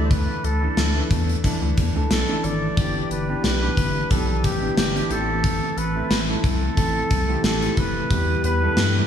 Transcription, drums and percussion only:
0.11 kick, closed hi-hat
0.44 closed hi-hat
0.77 snare, closed hi-hat
1.11 kick, closed hi-hat
1.29 closed hi-hat
1.44 kick, closed hi-hat
1.77 kick, closed hi-hat
2.11 snare, closed hi-hat
2.44 closed hi-hat
2.77 kick, closed hi-hat
3.11 closed hi-hat
3.44 snare, closed hi-hat
3.77 kick, closed hi-hat
4.11 kick, closed hi-hat
4.44 kick, closed hi-hat
4.77 snare, closed hi-hat
4.96 closed hi-hat
5.11 closed hi-hat
5.44 kick, closed hi-hat
5.78 closed hi-hat
6.11 snare, closed hi-hat
6.44 kick, closed hi-hat
6.77 kick, closed hi-hat
7.11 kick, closed hi-hat
7.44 snare, closed hi-hat
7.62 closed hi-hat
7.77 kick, closed hi-hat
8.11 kick, closed hi-hat
8.44 closed hi-hat
8.77 snare, closed hi-hat

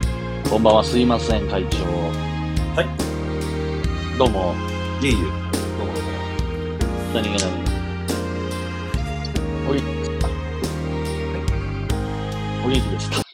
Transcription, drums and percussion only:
0.03 kick, ride, tambourine
0.45 snare, ride, tambourine
0.88 ride, tambourine
1.30 kick, ride
1.72 kick, ride, tambourine
2.14 ride
2.56 kick, ride, tambourine
2.99 snare, ride, tambourine
3.41 ride, tambourine
3.84 kick, ride
4.26 kick, ride, tambourine
4.68 ride
5.10 kick, ride, tambourine
5.53 snare, ride, tambourine
5.96 ride, tambourine
6.39 kick, ride
6.81 kick, ride, tambourine
7.24 ride
7.66 kick, ride, tambourine
8.08 snare, ride, tambourine
8.51 ride, tambourine
8.94 kick, ride
9.35 kick, ride, tambourine
9.78 ride
10.21 kick, ride, tambourine
10.64 snare, ride, tambourine
11.05 ride, tambourine
11.48 kick, ride
11.90 kick, ride, tambourine
12.32 ride
12.74 kick, snare, ride, tambourine
13.17 snare, tambourine

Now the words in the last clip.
こんばんは。すいません、会長。はい。どうも。いえいえ、どうもどうも。何が何が？お元気ですか？はい。お元気ですか？